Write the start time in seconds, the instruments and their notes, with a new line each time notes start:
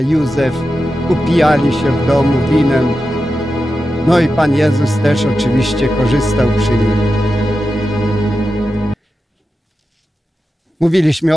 0.03 double bass section E1, cello section E2, viola section G#3 E4, violin section G#4 B4
4.52 double bass section G#1, cello section G#2, viola section G#3 D#4, violin section G#4 B4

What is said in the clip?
Józef upijali się w domu winem. No i Pan Jezus też oczywiście korzystał przy nich. Mówiliśmy